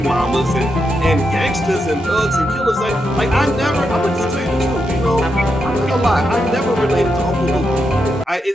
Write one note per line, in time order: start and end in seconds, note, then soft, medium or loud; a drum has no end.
0.00 0.17 C2 loud
0.00 claves medium
0.04 0.16 F3 medium
0.04 0.16 F4 medium
0.04 0.17 F5 medium
0.04 0.15 A5 loud
0.04 cowbell loud
0.04 high conga soft
0.04 low agogo loud
0.04 long guiro medium
0.04 maracas medium
0.16 0.32 B1 medium
0.16 0.42 A3 medium
0.16 0.42 A4 medium
0.16 0.42 C5 medium
0.16 0.27 C6 medium
0.16 high conga soft
0.16 maracas soft
0.25 0.36 G5 loud
0.33 0.99 C2 loud
0.33 0.43 A5 medium
0.33 cowbell medium
0.33 high conga medium
0.33 low timbale medium
0.33 low agogo medium
0.33 short guiro medium
0.33 maracas medium
0.44 0.71 G3 medium
0.44 0.71 G4 medium
0.44 0.53 C6 loud
0.44 low agogo medium
0.44 short guiro medium
0.44 maracas soft
0.48 0.71 C5 medium
0.48 high conga medium
0.54 0.64 G5 medium
0.61 0.71 A5 medium
0.61 cowbell loud
0.61 high conga soft
0.61 low agogo loud
0.61 long guiro medium
0.61 claves medium
0.61 maracas medium
0.73 0.99 E3 medium
0.73 0.99 E4 medium
0.73 0.99 E5 medium
0.73 0.81 C6 medium
0.73 high conga soft
0.73 maracas soft
0.82 0.92 G5 loud
0.89 0.99 A5 loud
0.89 cowbell medium
0.89 high conga medium
0.89 low timbale medium
0.89 low agogo medium
0.89 short guiro medium
0.89 maracas medium
1.00 1.44 G2 loud
1.00 1.10 C6 medium
1.00 claves medium
1.04 1.28 E3 medium
1.04 1.28 E4 medium
1.04 1.28 E5 medium
1.04 high conga soft
1.04 low conga medium
1.04 low agogo loud
1.04 short guiro medium
1.04 maracas soft
1.09 1.18 G5 loud
1.18 1.74 G5 loud
1.18 cowbell loud
1.18 high conga soft
1.18 long guiro medium
1.18 maracas medium
1.33 1.56 G3 medium
1.33 1.56 G4 medium
1.33 1.57 C5 medium
1.33 high conga soft
1.33 low agogo medium
1.33 maracas soft
1.46 2.13 F2 loud
1.46 cowbell medium
1.46 high conga medium
1.46 low timbale medium
1.46 low agogo loud
1.46 short guiro medium
1.46 claves medium
1.46 maracas medium
1.61 1.73 F3 medium
1.61 1.73 F4 medium
1.61 1.74 F5 medium
1.61 cowbell medium
1.61 high conga medium
1.61 short guiro medium
1.61 maracas soft
1.74 1.99 F3 medium
1.74 1.99 F4 medium
1.74 1.99 F5 medium
1.74 cowbell loud
1.74 high conga soft
1.74 low agogo medium
1.74 long guiro medium
1.74 maracas medium
1.89 high conga soft
1.89 low agogo loud
1.89 claves medium
1.89 maracas soft
2.04 2.28 A3 medium
2.04 2.28 A4 medium
2.04 2.28 C5 medium
2.04 2.35 F6 loud
2.04 cowbell medium
2.04 high conga medium
2.04 low timbale medium
2.04 short guiro medium
2.04 maracas medium
2.18 2.45 C2 loud
2.18 cowbell medium
2.18 high conga loud
2.18 low agogo medium
2.18 short guiro medium
2.18 maracas soft
2.33 2.44 F3 medium
2.33 2.45 F4 medium
2.33 2.45 F5 medium
2.33 2.47 E6 loud
2.47 2.70 A3 medium
2.47 2.70 A4 medium
2.47 2.71 C5 medium
2.47 2.64 F6 medium
2.62 2.76 E6 medium
2.76 2.87 G3 medium
2.76 2.88 G4 medium
2.76 2.88 C5 medium
2.76 2.90 C6 loud
2.89 3.29 C2 loud
2.89 3.04 G2 medium
2.89 2.96 D3 loud
2.89 cowbell loud
2.89 high conga soft
2.89 low agogo loud
2.89 long guiro medium
2.89 claves medium
2.89 maracas medium
3.03 3.57 E2 medium
3.03 3.57 G2 medium
3.03 3.31 C3 medium
3.03 3.27 G3 medium
3.03 3.28 G4 medium
3.03 3.28 G5 medium
3.03 high conga soft
3.03 maracas soft
3.17 cowbell medium
3.17 high conga loud
3.17 low timbale medium
3.17 low agogo medium
3.17 short guiro medium
3.17 maracas medium
3.31 3.72 G2 loud
3.31 3.85 C3 medium
3.31 3.85 E3 medium
3.31 3.58 A3 loud
3.31 3.56 C4 medium
3.31 3.57 C5 medium
3.31 3.57 C6 medium
3.31 high conga soft
3.31 low conga medium
3.31 low agogo loud
3.31 short guiro medium
3.31 claves medium
3.31 maracas soft
3.46 cowbell loud
3.46 high conga soft
3.46 long guiro medium
3.46 maracas medium
3.60 3.74 G3 loud
3.60 3.84 E4 medium
3.60 3.85 E5 medium
3.60 3.85 E6 medium
3.60 high conga soft
3.60 low agogo medium
3.60 maracas soft
3.74 4.41 F2 loud
3.74 3.81 G3 loud
3.74 cowbell medium
3.74 high conga medium
3.74 low timbale medium
3.74 low agogo loud
3.74 short guiro medium
3.74 claves medium
3.74 maracas medium
3.89 4.33 A2 medium
3.89 4.32 C3 medium
3.89 4.16 F3 loud
3.89 4.01 A3 medium
3.89 4.02 A4 medium
3.89 4.02 A5 medium
3.89 cowbell medium
3.89 high conga medium
3.89 short guiro medium
3.89 maracas soft
4.03 4.16 F3 loud
4.03 4.16 F4 loud
4.03 4.16 F5 medium
4.03 cowbell loud
4.03 low agogo medium
4.03 long guiro medium
4.03 maracas medium
4.17 4.25 F3 loud
4.17 4.42 A3 medium
4.17 4.42 A4 medium
4.17 4.42 A5 medium
4.17 high conga soft
4.17 low agogo loud
4.17 claves medium
4.17 maracas soft
4.32 5.01 G2 medium
4.32 5.01 A2 medium
4.32 5.00 C3 loud
4.32 cowbell medium
4.32 high conga medium
4.32 low timbale medium
4.32 short guiro medium
4.32 maracas medium
4.46 4.73 C2 loud
4.46 4.71 C4 medium
4.46 4.71 C5 medium
4.46 4.71 C6 medium
4.46 cowbell medium
4.46 high conga loud
4.46 low agogo medium
4.46 short guiro medium
4.46 maracas soft
4.60 cowbell loud
4.60 high conga soft
4.60 low agogo loud
4.60 long guiro medium
4.60 claves medium
4.60 maracas medium
4.75 4.89 B1 medium
4.75 4.99 F4 medium
4.75 4.99 F5 medium
4.75 4.99 F6 medium
4.75 high conga soft
4.75 maracas soft
4.89 5.56 C2 medium
4.89 cowbell medium
4.89 high conga medium
4.89 low timbale medium
4.89 low agogo medium
4.89 short guiro medium
4.89 maracas medium
5.04 5.28 C4 medium
5.04 5.28 C5 medium
5.04 5.28 C6 medium
5.04 high conga medium
5.04 low agogo medium
5.04 short guiro medium
5.04 maracas soft
5.18 5.72 G2 medium
5.18 5.33 C3 medium
5.18 5.26 E3 loud
5.18 cowbell loud
5.18 low agogo loud
5.18 long guiro medium
5.18 claves medium
5.18 maracas medium
5.32 5.87 C3 medium
5.32 5.76 E3 medium
5.32 5.59 G3 loud
5.32 5.56 G3 medium
5.32 5.56 G4 medium
5.32 5.56 G5 medium
5.32 high conga soft
5.32 maracas soft
5.46 cowbell medium
5.46 high conga loud
5.46 low timbale medium
5.46 low agogo medium
5.46 short guiro medium
5.46 maracas medium
5.61 6.01 G2 loud
5.61 5.76 B3 loud
5.61 5.85 C4 medium
5.61 5.85 C5 medium
5.61 5.85 C6 medium
5.61 high conga soft
5.61 low conga medium
5.61 low agogo loud
5.61 short guiro medium
5.61 claves medium
5.61 maracas soft
5.75 6.30 E3 medium
5.75 6.30 G3 medium
5.75 6.19 C4 loud
5.75 cowbell loud
5.75 high conga soft
5.75 low conga medium
5.75 long guiro medium
5.75 maracas medium
5.89 6.14 E4 medium
5.89 6.14 E5 medium
5.89 6.14 E6 medium
5.89 high conga soft
5.89 low agogo medium
5.89 maracas soft
6.03 6.70 F2 loud
6.03 cowbell medium
6.03 high conga medium
6.03 low timbale medium
6.03 low agogo loud
6.03 short guiro medium
6.03 claves medium
6.03 maracas medium
6.18 6.30 A3 medium
6.18 6.26 C4 loud
6.18 6.31 A4 medium
6.18 6.31 A5 medium
6.18 cowbell medium
6.18 high conga medium
6.18 short guiro medium
6.18 maracas soft
6.32 6.45 F3 medium
6.32 6.87 G3 medium
6.32 6.47 B3 loud
6.32 6.45 F4 loud
6.32 6.45 F5 medium
6.32 cowbell loud
6.32 low agogo loud
6.32 long guiro medium
6.32 maracas medium
6.47 6.71 A3 medium
6.47 6.60 A3 loud
6.47 6.71 A4 medium
6.47 6.71 A5 medium
6.47 high conga soft
6.47 low agogo loud
6.47 claves medium
6.47 maracas soft
6.61 6.75 A3 loud
6.61 cowbell medium
6.61 high conga medium
6.61 low timbale medium
6.61 short guiro medium
6.61 maracas medium
6.75 7.03 C2 loud
6.75 6.82 A3 loud
6.75 6.99 C4 medium
6.75 7.00 C5 medium
6.75 7.00 C6 medium
6.75 cowbell medium
6.75 high conga loud
6.75 low agogo medium
6.75 short guiro medium
6.75 maracas soft
6.90 7.44 A2 medium
6.90 7.45 C3 medium
6.90 7.31 F3 loud
6.90 cowbell loud
6.90 high conga soft
6.90 low agogo loud
6.90 long guiro medium
6.90 claves medium
6.90 maracas medium
7.05 7.18 B1 medium
7.05 7.29 F4 medium
7.05 7.29 F5 medium
7.05 7.29 F6 medium
7.05 high conga soft
7.05 maracas soft
7.18 7.86 C2 medium
7.18 cowbell medium
7.18 high conga medium
7.18 low timbale medium
7.18 low agogo medium
7.18 short guiro medium
7.18 maracas medium
7.33 7.57 C4 medium
7.33 7.57 C5 medium
7.33 7.57 C6 medium
7.33 high conga medium
7.33 low agogo medium
7.33 short guiro medium
7.33 maracas soft
7.47 7.64 G2 medium
7.47 7.56 D3 loud
7.47 cowbell loud
7.47 high conga soft
7.47 low agogo loud
7.47 long guiro medium
7.47 claves medium
7.47 maracas medium
7.62 8.17 E2 medium
7.62 8.17 G2 medium
7.62 7.90 C3 loud
7.62 7.86 G3 medium
7.62 7.86 G4 medium
7.62 7.86 G5 medium
7.62 high conga soft
7.62 maracas soft
7.76 cowbell medium
7.76 high conga medium
7.76 low timbale medium
7.76 low agogo medium
7.76 short guiro medium
7.76 maracas medium
7.91 8.24 G2 loud
7.91 8.24 C3 medium
7.91 8.24 E3 medium
7.91 8.20 A3 loud
7.91 8.15 C4 medium
7.91 8.15 C5 medium
7.91 8.15 C6 medium
7.91 high conga soft
7.91 low conga medium
7.91 low agogo loud
7.91 short guiro medium
7.91 claves medium
7.91 maracas soft
8.05 cowbell loud
8.05 high conga soft
8.05 low conga medium
8.05 long guiro medium
8.05 maracas medium
8.20 8.24 E4 medium
8.20 8.24 E5 medium
8.20 maracas soft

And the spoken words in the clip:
mamas and and gangsters and thugs and killers. Like, like I never. I'm gonna just tell you the truth. You know, I'm not gonna lie. I never related to Uncle Luke. I